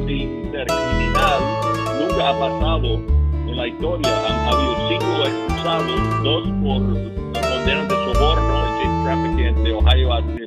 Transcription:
Already playing: E1 E3 D4 E4 G#4
0.19 D4 E4 G#4
0.44 B1 B2
0.68 D4 E4 G#4 B4 E5
0.91 E1 E3
1.15 D4 E4 G#4 A#4 C#5 D5
1.20 A4 A#4 D5
1.27 A4 C#5
1.39 A1 A3
1.62 E4 A4 A#4 C#5 D5
1.74 A4 C#5
1.86 E4 A4 C#5 E5
2.10 E2 E3 C#5
2.15 A4
2.37 E4 A4 C#5
2.60 A1 A3
2.84 E4 A4 C#5
3.08 D2 D3
3.32 D4 E4 F4
3.56 D4 E4 F4
3.80 A1 A3
4.03 D4 E4 F4 A4 E5
4.28 D2 D3
4.51 D4 E4 F4 A4 D5
4.76 A1 A3
5.00 E4 G4 A4 A#4 C#5
5.24 E4 F4 A4 C#5
5.48 E2 E3 E4 G4
5.58 G4
5.65 G4
5.72 E4 G4 A4 C#5
5.79 G4
5.88 G4
5.96 A1 A3 G4
6.04 G4
6.11 G4
6.20 E4 A4 C#5
6.44 G1 G3
6.69 G4 A#4 D5
6.94 G4 A#4 D5
7.17 D2 D3
7.35 D5 F5
7.40 G4 A#4 D5 E5
7.65 E2 G3
7.88 G4 A#4 D5
8.13 A1 A3 A4 D5
8.37 E4 A4 E5
8.61 E4 A4 E5
8.84 E2 E3
9.08 E4 A4 C#5
9.32 C#2 A3
9.56 E4 A4 C#5
9.80 D2 D3
10.03 D4 E4 F4
10.28 D4 E4 F4

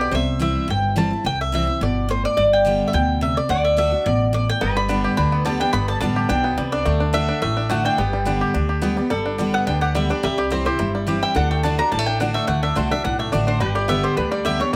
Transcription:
Already playing: B2 B3
0.00 G4 D5
0.11 C2 C3 C5 E5
0.39 E3 G3 C4 E4 E5
0.68 G1 G2 G5
0.96 E3 G3 C4 E4 A5
1.11 C4 E4
1.24 C2 C3 G5
1.41 E5
1.52 E3 G3 C4 E4 E5
1.67 C4 E4
1.81 G1 B2 D5
2.09 A2 C5
2.25 D5
2.37 G1 G2 D5
2.53 G5
2.65 D3 G3 B3 G4
2.88 E5
2.93 D2 B2 G5
3.21 C3 E5
3.37 D5
3.49 D2 D3 D5 F#5
3.65 E5
3.77 D3 A3 D4 F#4 E5
3.91 D4 F#4
4.06 A1 B2 D5
4.33 A2 D5
4.49 G5
4.61 G1 G2 B3 B4
4.77 G3 B5
4.88 D3 G3 B3 D4 G4
5.04 G4
5.17 D2 D3 D4 B5
5.32 B3
5.45 D3 G3 B3 G4 A5
5.60 B3 D4 G4 G5
5.73 G1 G2 B3 B5
5.88 G3 A5
6.01 A1 D3 G3 B3 D4 G4 A5
6.16 G4
6.29 B1 B2 D4 G5
6.44 B3
6.58 C2 C3 G3
6.72 D4 D5
6.85 D2 D3 A3 A4
7.00 D4
7.13 D3 A3 D4 F#4 E5
7.29 D4
7.42 A1 A2 A3 E5
7.57 D4
7.69 D3 A3 D4 F#4 F#5
7.85 D4 G5
7.98 G1 G2 B3 G4
8.13 G3
8.25 D3 G3 B3 D4 G4
8.41 G4
8.54 D2 D3 D4
8.69 G4
8.81 D3 G3 B3 G4
8.97 G3 B3 G4
9.10 G1 G2 G3 A4
9.26 D4
9.38 D3 G3 B3 G4
9.54 B3 F#5
9.67 D2 D3 D4 G5
9.81 G4 F#5
9.95 D3 G3 B3 G4 E5
10.09 B3 D4 G4 D5
10.23 C2 C3 G3 G4 E5
10.38 G4 D5
10.50 E3 G3 C4 E4 C5
10.65 C4 E4 G4 C5
10.79 G1 G2 E4
10.95 G3
11.07 E3 G3 C4 E4 G4
11.23 E4 G5
11.35 D2 D3 D4 A4 F#5
11.51 A3 G5
11.63 D3 A3 D4 F#4 A5
11.78 D4 F#4 A#5
11.92 A1 A2 G3 A5
11.99 A3
12.06 D4 G5
12.20 D3 A3 D4 F#4 F#5
12.34 A3 E5
12.47 D2 D3 A3 F#5
12.63 D4 E5
12.76 C2 D3 A3 D4 F#4 C5
12.91 D4 F#4 E5
13.04 B1 A2 D4 F#5
13.19 A3 E5
13.32 A1 D3 A3 D4 F#4 D5
13.47 D4 C5
13.60 G1 G2 G3 G4 B4
13.75 G4 D5
13.88 D3 G3 B3 G4 E5
14.03 G4 C5
14.17 D2 D3 D4 B4
14.31 G3 D5
14.45 D3 G3 B3 G4 E5
14.60 B3 D4 G4 C#5

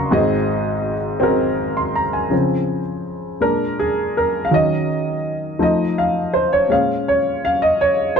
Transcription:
Already playing: C#4 F#4 A#4 D#5 F5 A#5 C6 C#6 D#6
0.11 G#1 G#2 B3 F#4 G#4 D#5
0.17 C4
1.20 C4 F#4 G#4 A#4
1.77 C6
1.96 A#5
2.13 G#5
2.30 C#3 F3 C4
3.41 A#2 G#3 D4 A#4
3.79 G#4
4.17 A#4
4.45 F5
4.51 D#3 F#3 C#4 D#5
5.59 F3 A3 D#4 D#5
5.98 F5
6.33 C5
6.53 C#5
6.69 A#2 G#3 C#4 F5
7.08 C#5
7.45 F5
7.62 D#5
7.81 C#5
8.16 C5

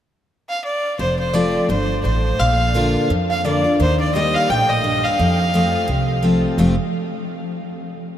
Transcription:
0.49 F5
0.64 D5
0.99 F1 F2 C5
1.18 C5
1.33 F3 A3 C4 F4 D5
1.69 G1 G2 C5
2.04 A1 A2 C5
2.39 A#1 A#2 F5
2.74 D3 A#3 D4 F4
3.10 F2
3.30 F5
3.44 D3 A#3 D4 F4 D5
3.64 D4 F4
3.80 D#2 D#3 C5
4.00 D5
4.15 G3 A#3 D#4 G4 D#5
4.34 F5
4.50 A#1 A2 G5
4.70 D#5
4.84 G2
5.04 F5
5.19 F2
5.54 F3 A3 C4 F4
5.88 C2 C3
6.22 F3 A3 C4 F4
6.58 F1 F2 C3 F3 A3 C4 F4

